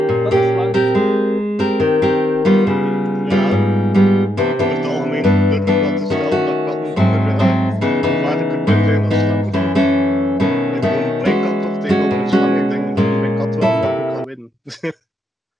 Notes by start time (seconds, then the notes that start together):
Already playing: A#3 C#4 G4
0.09 A#2
0.31 A#3 C#4 G4
0.74 C4 G4 A#4
0.95 G#3
1.59 C4 G4 A#4
1.80 D#3
2.02 C4 G4 A#4
2.45 G3 B3 F4
2.67 C#3
3.30 G3 B3 F4
3.51 G#2
3.94 G3 B3 F4
4.37 C3 E3 B3 D4
4.59 E3 B3 D4
5.24 G2 E3 B3 D4
5.67 E3 B3 D4
6.10 D#3 A3 C#4 F#4
6.31 A3 C#4 F#4
6.96 G#2 F#3 A3 C4
7.39 F#3 A3 C4
7.81 C#3 E3 B3 D#4
8.03 E3 B3 D#4
8.67 G#2 E3 B3 D#4
9.10 E3 B3 D#4
9.53 F#2 E3 A3 C#4
9.75 E3 A3 C#4
10.40 B2 D#3 A3 C#4
10.82 D#3 A3 C#4
11.25 E3 G#3 C#4 F#4
11.89 G#3 C#4 F#4
12.11 B2
12.32 G#3 C#4 F#4
12.97 A#2 G#3 C#4 F4
13.61 A#3 E4 A4
13.83 C3